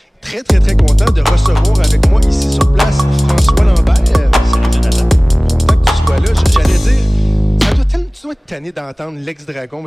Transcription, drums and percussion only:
0.50 kick loud
0.50 closed hi-hat medium
0.69 closed hi-hat medium
0.79 kick medium
0.88 closed hi-hat medium
0.98 closed hi-hat medium
1.07 kick loud
1.07 closed hi-hat medium
1.07 high woodblock medium
1.26 clap loud
1.26 closed hi-hat medium
1.46 closed hi-hat medium
1.46 high woodblock medium
1.56 clap soft
1.65 closed hi-hat medium
1.75 closed hi-hat medium
1.84 closed hi-hat medium
1.84 open hi-hat medium
1.90 closed hi-hat medium
2.03 kick loud
2.03 closed hi-hat medium
2.23 closed hi-hat medium
2.42 closed hi-hat medium
2.52 closed hi-hat medium
2.61 kick loud
2.61 closed hi-hat medium
2.61 high woodblock medium
2.80 clap loud
2.80 closed hi-hat medium
2.99 closed hi-hat medium
2.99 high woodblock medium
3.19 closed hi-hat medium
3.29 clap soft
3.29 closed hi-hat medium
3.38 kick loud
3.38 closed hi-hat medium
3.38 open hi-hat loud
3.44 closed hi-hat medium
3.48 high woodblock medium
3.57 kick loud
3.57 closed hi-hat medium
3.76 closed hi-hat medium
3.87 kick medium
3.96 closed hi-hat medium
4.06 closed hi-hat medium
4.15 kick loud
4.15 closed hi-hat medium
4.15 high woodblock medium
4.34 clap loud
4.34 closed hi-hat medium
4.53 closed hi-hat medium
4.53 high woodblock medium
4.64 clap soft
4.73 closed hi-hat medium
4.83 closed hi-hat medium
4.92 closed hi-hat medium
4.92 open hi-hat loud
4.98 closed hi-hat medium
5.11 kick loud
5.11 closed hi-hat medium
5.30 closed hi-hat medium
5.50 closed hi-hat medium
5.60 closed hi-hat medium
5.69 kick loud
5.69 closed hi-hat medium
5.69 high woodblock medium
5.88 clap loud
5.88 closed hi-hat medium
6.07 closed hi-hat medium
6.07 high woodblock medium
6.18 kick medium
6.26 closed hi-hat medium
6.37 clap soft
6.37 closed hi-hat medium
6.46 kick loud
6.46 closed hi-hat medium
6.46 open hi-hat loud
6.52 closed hi-hat medium
6.56 high woodblock medium
6.65 kick loud
6.65 crash medium
7.61 snare medium
7.72 kick medium

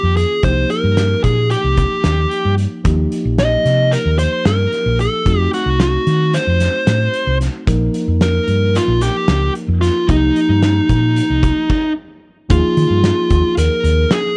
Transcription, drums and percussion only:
0.17 closed hi-hat soft
0.43 kick medium
0.43 closed hi-hat medium
0.70 closed hi-hat medium
0.97 snare medium
0.97 closed hi-hat medium
1.24 kick medium
1.24 closed hi-hat medium
1.50 closed hi-hat medium
1.77 kick medium
1.77 closed hi-hat medium
2.04 snare loud
2.04 closed hi-hat medium
2.31 closed hi-hat soft
2.58 closed hi-hat soft
2.85 kick medium
2.85 closed hi-hat medium
3.12 closed hi-hat medium
3.38 snare medium
3.38 closed hi-hat medium
3.66 snare soft
3.66 closed hi-hat medium
3.92 closed hi-hat medium
4.18 closed hi-hat medium
4.46 snare loud
4.46 closed hi-hat medium
4.72 snare soft
4.72 closed hi-hat soft
4.99 closed hi-hat soft
5.26 kick medium
5.26 closed hi-hat medium
5.53 snare soft
5.53 closed hi-hat soft
5.80 snare medium
5.80 closed hi-hat medium
6.07 snare soft
6.07 closed hi-hat medium
6.34 snare soft
6.34 closed hi-hat medium
6.60 snare soft
6.60 closed hi-hat medium
6.87 snare medium
6.87 closed hi-hat medium
7.14 closed hi-hat medium
7.41 snare soft
7.41 closed hi-hat soft
7.67 kick medium
7.67 closed hi-hat medium
7.94 closed hi-hat medium
8.21 snare medium
8.21 closed hi-hat medium
8.48 closed hi-hat medium
8.75 snare soft
8.75 closed hi-hat medium
9.01 snare soft
9.01 closed hi-hat medium
9.28 snare loud
9.28 closed hi-hat medium
9.55 closed hi-hat medium
9.82 snare soft
9.82 closed hi-hat medium
10.09 kick medium
10.09 closed hi-hat medium
10.36 closed hi-hat medium
10.63 snare medium
10.63 closed hi-hat medium
10.89 kick medium
10.89 closed hi-hat soft
11.16 closed hi-hat medium
11.43 kick medium
11.43 closed hi-hat medium
11.69 kick loud
11.69 crash medium
12.50 kick loud
12.50 closed hi-hat medium
12.77 closed hi-hat medium
13.04 snare loud
13.04 closed hi-hat medium
13.30 kick medium
13.30 closed hi-hat medium
13.57 closed hi-hat medium
13.84 closed hi-hat medium
14.11 snare medium
14.11 closed hi-hat medium

